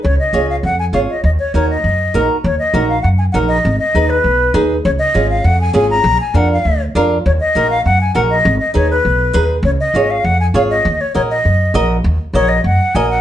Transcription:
<<
  \new Staff \with { instrumentName = "Flute" } { \time 4/4 \key ees \minor \tempo 4 = 200 des''8 ees''4 f''8 ges''8 aes''8 f''8 ees''8 | ees''8 des''8 des''8 ees''2 r8 | des''8 ees''4 f''8 ges''8 aes''8 ges''8 ees''8~ | ees''8 ees''4 ces''2 r8 |
des''8 ees''4 f''8 ges''8 aes''8 aes''8 bes''8~ | bes''8 aes''8 ges''8 f''4 r4. | des''8 ees''4 f''8 ges''8 aes''8 ges''8 ees''8~ | ees''8 ees''8 des''8 ces''2 r8 |
des''8 ees''4 f''8 ges''8 aes''8 f''8 ees''8~ | ees''8 des''8 des''8 ees''2 r8 | r4 des''8 ees''8 ges''4 aes''8 ges''8 | }
  \new Staff \with { instrumentName = "Nylon-string guitar" } { \time 4/4 \key ees \minor r4 <f' aes' des''>8 r4. <f' aes' des''>8 r8 | r4 <ees' ges' bes'>8 r4. <ees' ges' bes'>8 r8 | r4 <ees' ges' bes'>8 r4. <ees' ges' bes'>8 r8 | r4 <ees' aes' ces''>8 r4. <ees' aes' ces''>8 r8 |
r4 <des' f' aes'>8 r4. <des' f' aes'>8 r8 | r4 <d' f' bes'>8 r4. <d' f' bes'>8 r8 | r4 <ees' ges' bes'>8 r4. <ees' ges' bes'>8 r8 | r4 <ees' aes' ces''>8 r4. <ees' aes' ces''>8 r8 |
r4 <f' aes' des''>8 r4. <f' aes' des''>8 r8 | r4 <ges' bes' ees''>8 r4. <ges' bes' ees''>8 r8 | r4 <ges' bes' ees''>8 r4. <ges' bes' ees''>8 r8 | }
  \new Staff \with { instrumentName = "Upright bass" } { \clef bass \time 4/4 \key ees \minor des,8 r8 des,4 f,4 aes,,8 r8 | ees,8 r8 ees,4 ges,4 bes,,8 r8 | ees,8 r8 bes,,4 ges,4 bes,,4 | aes,,8 r8 ees,4 ces,4 ees,4 |
des,8 r8 aes,,4 f,4 aes,,4 | bes,,8 r8 f,4 d,4 f,4 | ees,8 r8 bes,,4 ges,4 bes,,4 | aes,,8 r8 ees,4 ces,4 ees,4 |
des,8 r8 aes,,4 f,4 aes,,4 | ees,8 r8 bes,,4 ges,4 bes,,4 | ees,8 r8 bes,,4 ges,8 r8 bes,,4 | }
>>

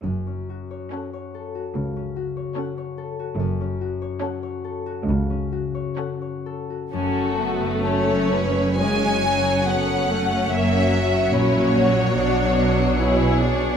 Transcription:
<<
  \new Staff \with { instrumentName = "Violin section" } { \time 4/4 \key fis \minor \tempo 4 = 72 r4 cis''4 r4 cis''4 | r4 cis''4 r4 cis''4 | r4 cis''4 gis''4 fis''4 | e''4 cis''2~ cis''8 r8 | }
  \new Staff \with { instrumentName = "Violin section" } { \time 4/4 \key fis \minor << { r4 a'4 r4 a'4 | r4 a'4 r4 a'4 | a'4 a'8 b'8 cis''2 | cis''1 | } \\ { r1 | r1 | fis'4 a'2. | fis'4 e'8 fis'8 fis'4 gis'4 | } >> }
  \new Staff \with { instrumentName = "Harp" } { \time 4/4 \key fis \minor fis,16 cis'16 fis'16 cis''16 fis''16 cis''16 a'16 fis'16 cis16 cis'16 fis'16 cis''16 fis''16 cis''16 a'16 fis'16 | fis,16 cis'16 fis'16 cis''16 fis''16 cis''16 a'16 fis'16 cis16 cis'16 fis'16 cis''16 fis''16 cis''16 a'16 fis'16 | \tuplet 3/2 { fis,8 cis'8 fis'8 a'8 fis'8 cis'8 cis8 cis'8 fis'8 a'8 fis'8 cis'8 } | \tuplet 3/2 { fis,8 cis'8 fis'8 ais'8 fis'8 cis'8 b,8 d'8 fis'8 b'8 fis'8 d'8 } | }
  \new Staff \with { instrumentName = "Viola section" } { \time 4/4 \key fis \minor << { r1 | r1 | cis'8 b8 cis'4 cis'4 cis'4~ | cis'4 cis'4 d'4 e'8 d'8 | } \\ { r4 cis'4 r4 cis'4 | r4 cis'4 r4 cis'4 | a2 gis8 fis8 b8 a8 | ais8 fis2.~ fis8 | } >> }
  \new Staff \with { instrumentName = "Cello section" } { \clef bass \time 4/4 \key fis \minor fis,4 r4 cis,4 r4 | fis,4 r4 cis,4 r4 | fis,1 | fis,4 ais,4 b,2 | }
  \new Staff \with { instrumentName = "Double bass section" } { \clef bass \time 4/4 \key fis \minor fis,,4 r4 cis,4 r4 | fis,,4 r4 cis,4 r4 | fis,,1 | fis,,4 ais,,4 b,,2 | }
>>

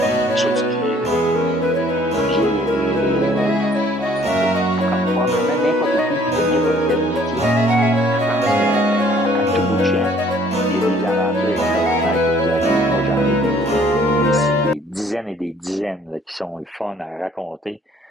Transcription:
<<
  \new Staff \with { instrumentName = "Violin section" } { \time 4/4 \key b \major \tempo 4 = 114 a''2 gis''2~ | gis''1 | ais''2 b''2 | gis''2 e''2 |
eis''2 fis''2 | a''2 gis''2 | ais''1 | }
  \new Staff \with { instrumentName = "Recorder" } { \time 4/4 \key b \major dis''8 cis''8 b'8 a'8 gis'8 ais'8 b'16 cis''16 b'8 | ais'8 gis'8 ais'8 b'8 cis''16 dis''16 e''16 dis''16 cis''8 dis''8 | e''8 dis''8 cis''8 b'8 ais'8 b'8 cis''16 dis''16 cis''8 | b'8 ais'8 b'8 cis''8 dis''16 e''16 fis''16 e''16 cis''8 dis''8 |
eis''8 dis''8 cis''8 b'8 ais'8 b'8 cis''16 dis''16 cis''8 | b'8 a'8 b'8 cis''8 dis''16 e''16 fis''16 e''16 b'8 cis''8 | dis''8 cis''8 b'8 ais'8 gis'8 ais'8 bis'16 d''8 bis'16 | }
  \new Staff \with { instrumentName = "Viola section" } { \time 4/4 \key b \major fis'2 e'2~ | e'1 | fis'2 dis'2~ | dis'2 cis'2~ |
cis'1 | dis'2 e'2~ | e'2 eis'2 | }
  \new Staff \with { instrumentName = "Violin section" } { \time 4/4 \key b \major fis'8 e'8 dis'8 cis'8 b8 cis'8 e'16 e'16 dis'8 | cis'8 b8 cis'8 dis'8 e'16 fis'16 gis'16 fis'16 e'8 fis'8 | ais'8 fis'8 e'8 dis'8 cis'8 dis'8 e'16 fis'16 e'8 | dis'8 cis'8 dis'8 e'8 fis'16 gis'16 ais'16 gis'16 e'8 fis'8 |
gis'8 fis'8 eis'8 dis'8 cis'8 dis'8 fis'16 fis'16 e'8 | dis'8 cis'8 dis'8 e'8 fis'16 gis'16 ais'16 gis'16 e'8 e'8 | fis'8 e'8 dis'8 cis'8 d'8 d'8 dis'16 eis'8 dis'16 | }
  \new Staff \with { instrumentName = "Harpsichord" } { \time 4/4 \key b \major <a b dis'>2 <gis b e'>2 | <gis cis' e'>1 | <ais cis' fis'>2 <b dis' fis'>2 | <b dis' gis'>2 <ais cis' e'>2 |
<b cis'>2 <ais cis'>2 | <a b dis'>2 <gis b e'>2 | <ais e'>2 <gis ais eis'>2 | }
  \new Staff \with { instrumentName = "Harpsichord" } { \clef bass \time 4/4 \key b \major b,2 e,2 | cis,1 | fis,2 b,2 | e,2 ais,2 |
gis,2 fis,2~ | fis,2 e,2 | cis,2 d,2 | }
  \new Staff \with { instrumentName = "Cello section" } { \clef bass \time 4/4 \key b \major b,2 e,2 | cis,1 | fis,2 b,2 | e,2 ais,2 |
gis,2 fis,2~ | fis,2 e,2 | cis,2 d,2 | }
>>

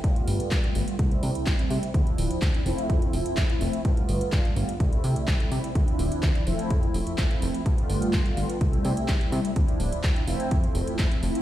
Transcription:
<<
  \new Staff \with { instrumentName = "Analog polysynth" } { \time 4/4 \key c \major \tempo 4 = 126 <g a b f'>2 <g a c' e'>2 | <f c' d' e'>4. <f a c' e'>2~ <f a c' e'>8 | <g a b f'>2 <g a c' e'>2 | <f c' d' e'>4. <f a c' e'>2~ <f a c' e'>8 |
<a f'>2 e'2 | <f c' d' e'>4. <f a c' e'>2~ <f a c' e'>8 | }
  \new Staff \with { instrumentName = "Analog synth bass" } { \clef bass \time 4/4 \key c \major g,16 r16 g,,16 g,16 g,16 r16 g,,16 r16 c,16 r16 c16 c,16 c,16 r16 c16 r16 | d,16 r16 d,,16 d,16 d,16 r16 f,,16 r16 f,16 r16 f,,16 f,16 f,16 r16 f,,16 r16 | g,16 r16 g,,16 g,16 g,16 r16 g,,16 r16 c,16 r16 c16 c,16 c,16 r16 c16 r16 | d,16 r16 d,,16 d,16 d,16 r16 f,,16 r16 f,16 r16 f,,16 f,16 f,16 r16 f,,16 r16 |
g,16 r16 g,,16 g,16 g,16 r16 g,,16 r16 c,16 r16 c16 c,16 c,16 r16 c16 r16 | d,16 r16 d,,16 d,16 d,16 r16 f,,16 r16 f,16 r16 f,,16 f,16 f,16 r16 f,,16 r16 | }
  \new DrumStaff \with { instrumentName = "Drums" } \drummode { \time 4/4 <hh bd>16 hh16 hho16 hh16 <hc hh bd>16 hh16 hho16 hh16 <hh bd>16 hh16 hho16 hh16 <hc hh bd>16 hh16 hho16 hh16 | <hh bd>16 hh16 hho16 hh16 <hc hh bd>16 hh16 hho16 hh16 <hh bd>16 hh16 hho16 hh16 <hc hh bd>16 hh16 hho16 hh16 | <hh bd>16 hh16 hho16 hh16 <hc hh bd>16 hh16 hho16 hh16 <hh bd>16 hh16 hho16 hh16 <hc hh bd>16 hh16 hho16 hh16 | <hh bd>16 hh16 hho16 hh16 <hc hh bd>16 hh16 hho16 hh16 <hh bd>16 hh16 hho16 hh16 <hc hh bd>16 hh16 hho16 hh16 |
<hh bd>16 hh16 hho16 hh16 <hc hh bd>16 hh16 hho16 hh16 <hh bd>16 hh16 hho16 hh16 <hc hh bd>16 hh16 hho16 hh16 | <hh bd>16 hh16 hho16 hh16 <hc hh bd>16 hh16 hho16 hh16 <hh bd>16 hh16 hho16 hh16 <hc hh bd>16 hh16 hho16 hh16 | }
>>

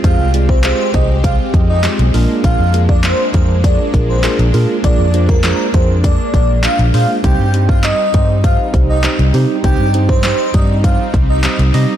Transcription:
<<
  \new Staff \with { instrumentName = "Digital synth lead" } { \time 4/4 \key bes \mixolydian \tempo 4 = 100 f''8 r16 c''16 c''8 ees''16 r16 f''16 r8 ees''16 r4 | f''8 r16 d''16 c''8 c''16 r16 d''16 r8 c''16 r4 | d''8 r16 bes'16 bes'8 c''16 r16 d''8 d''16 r16 f''16 r16 f''16 r16 | g''8 r16 f''16 ees''8 ees''16 r16 f''16 r8 ees''16 r4 |
g''8 r16 c''16 c''8 ees''16 r16 f''16 r8 ees''16 r4 | }
  \new Staff \with { instrumentName = "Tine electric piano" } { \time 4/4 \key bes \mixolydian <aes c' f' aes' c''>8 <aes c' f' aes' d''>8 <aes c' f' aes' c''>8 <aes c' f' aes' c''>8 <aes c' f' aes' c''>8 <aes c' f' aes' ees''>8 <aes c' f' aes' d''>8 <bes d' f' aes' bes'>8~ | <bes d' f' aes' bes'>8 <bes d' f' aes' bes'>8 <bes d' f' aes' bes'>8 <bes d' f' aes' bes'>8 <bes d' f' aes' bes'>8 <bes d' f' aes' bes'>8 <bes d' f' aes' bes'>8 <bes d' f' aes' bes'>8 | <bes d' f' aes' bes'>8 <bes d' f' aes' c''>8 <bes d' f' aes' c''>8 <bes d' f' aes' bes'>8 <bes d' f' aes' bes'>8 <bes d' f' aes' bes'>8 <bes d' f' aes' c''>8 <bes d' f' aes' c''>8 | <g c' ees' g' c''>8 <g c' ees' g' c''>8 <g c' ees' g' c''>8 <g c' ees' g' c''>8 <g c' ees' g' c''>8 <g c' ees' g' c''>8 <g c' ees' g' c''>8 <g c' ees' g' c''>8 |
<g c' ees' g' c''>8 <g c' ees' g' c''>8 <g c' ees' g' c''>8 <g c' ees' g' d''>8 <g c' ees' g' c''>8 <g c' ees' g' c''>8 <g c' ees' g' c''>8 <g c' ees' g' ees''>8 | }
  \new Staff \with { instrumentName = "Supersaw synth" } { \time 4/4 \key bes \mixolydian << { <c' g'>2.~ <c' g'>8 <bes d'>8~ | <bes d'>1~ | <bes d'>1 | <c' ees'>1~ |
<c' ees'>1 | } \\ { aes1~ | aes1~ | aes1 | g1~ |
g1 | } >> }
  \new Staff \with { instrumentName = "Fingered electric bass" } { \clef bass \time 4/4 \key bes \mixolydian f,16 c,4~ c,16 c,4 f,8. b,,16 bes,,16 r16 | bes,,16 f,4~ f,16 f,4 bes,,8. bes,,16 bes,16 r16 | bes,,16 f,4~ f,16 f,4 bes,,8. bes,,16 bes,16 r16 | c,16 g,4~ g,16 g,4 c,8. c,16 c16 r16 |
c,16 g,4~ g,16 g,4 c,8. c,16 c16 r16 | }
  \new DrumStaff \with { instrumentName = "Drums" } \drummode { \time 4/4 <hh bd>8 hh16 bd16 <hc hh sn>8 <hh bd>8 <hh bd>8 <hh bd>8 <hc hh sn>16 hh16 hho8 | <hh bd>8 hh16 bd16 <hc hh sn>8 <hh bd>8 <hh bd>8 <hh bd>8 <hc hh sn>16 hh16 hho8 | <hh bd>8 hh16 <hh bd>16 <hc hh sn>8 <hh bd>8 <hh bd>8 <hh bd>8 <hc hh sn>16 hh16 hho8 | <hh bd>8 hh16 bd16 <hc hh sn>8 <hh bd>8 <hh bd>8 <hh bd>8 <hc hh sn>16 hh16 hho8 |
<hh bd>8 hh16 bd16 <hc hh sn>8 <hh bd>8 <hh bd>8 <hh bd>8 <hc hh sn>16 hh16 hho8 | }
>>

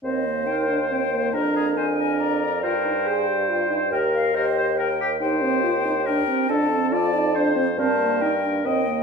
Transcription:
<<
  \new Staff \with { instrumentName = "Flute" } { \time 3/4 \key ees \major \tempo 4 = 140 ees''4 g''4 g''4 | bes''4 aes''4 bes''4 | g''2. | g''8 f''8 ees''4 g''4 |
\key g \minor g''2 g''4 | a''4 a''4. r8 | a''4 g''4 g''4 | }
  \new Staff \with { instrumentName = "Clarinet" } { \time 3/4 \key ees \major r4 bes'4 c''4 | bes'2 d''4 | c''2. | bes'4 c''4 bes'4 |
\key g \minor g'2. | a'4 d''4 c''4 | bes'4. r8 ees''4 | }
  \new Staff \with { instrumentName = "Oboe" } { \time 3/4 \key ees \major c''2. | bes'8 aes'8 c''8 bes'4. | bes'4 c''2 | bes'4 bes'8 c''8 bes'8 g'8 |
\key g \minor c''2 bes'4 | a'4 d''4 c''4 | c''4 bes'4 ees''4 | }
  \new Staff \with { instrumentName = "French horn" } { \time 3/4 \key ees \major c'8 bes8 ees'8 d'8 c'8 bes8 | d'4 d'4. r8 | f'8 ees'8 aes'8 g'8 f'8 ees'8 | g'4 g'4. r8 |
\key g \minor ees'8 c'8 f'8 ees'8 d'8 c'8 | d'8 c'8 f'8 ees'8 d'8 c'8 | c'8 bes8 ees'8 d'8 c'8 bes8 | }
  \new Staff \with { instrumentName = "Bassoon" } { \clef bass \time 3/4 \key ees \major ees,2. | f,2. | g,2. | ees,2.~ |
\key g \minor ees,2~ ees,8 r8 | f,2. | g,2 ees,4 | }
>>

